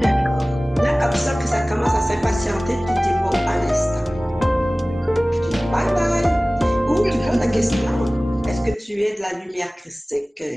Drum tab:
HH |xxxxxx|xxxxxx|xxxxxx|xxxxxx|
SD |-o-o--|---o--|---o--|---o--|
BD |o-o--o|o-----|o----o|o-----|